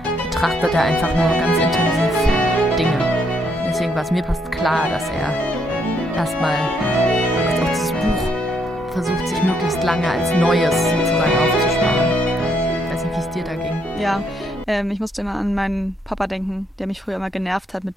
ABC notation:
X:1
M:2/4
L:1/16
Q:1/4=107
K:E
V:1 name="Violin"
g b a f g e f d | e f g e f d e g | f2 g e f e d f | e4 z4 |
e g f d e2 d B | c A B d c4 | d e f d e d c2 | d4 z4 |
g b a f g e f d | e f g e f d e2 | f2 g e f e d f | e4 z4 |
e g f d e c d B |]
V:2 name="Violin"
G B A F G E F D | E F G E F D E G | F2 G E F E D F | E4 z4 |
E4 G4 | F4 E2 A2 | F4 G4 | F6 z2 |
G4 B4 | B8- | B8 | G6 z2 |
E4 G4 |]
V:3 name="Cello"
G B A F G E F D | E F G E F D E G | F2 G E F E D F | E4 z4 |
E G F D E2 D B, | C A, B, D C4 | D E F D E D C2 | D4 z4 |
G B A F G E F D | E F G E F D E2 | F2 G E F E D F | E4 z4 |
E G F D E C D B, |]
V:4 name="Grand piano"
E,, B, B e D,, B, B f | E,, B, B g A,,, C A e | B,,, B, G e B,,, B, A d | E,, B, G e g e G B, |
E,, B, E B C,, C E c | A,,, C E c e f c E | B,,, B, A B E,, B, G B | B,,, B, F B f b B F |
E,, B, E B D,, B, F B | E,, B, G B A,,, C E c | B,,, B, E B B,,, B, D B | E,, B, E B e g B E |
E,,2 [B,EG]2 C,,2 [CEG]2 |]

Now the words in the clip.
betrachtet er einfach nur ganz intensiv Dinge. Und deswegen war es mir fast klar, dass er erstmal auch dieses Buch versucht, sich möglichst lange als Neues sozusagen aufzusparen. Ich weiß nicht, wie es dir da ging. Ja, ähm, ich musste immer an meinen Papa denken, der mich früher immer genervt hat mit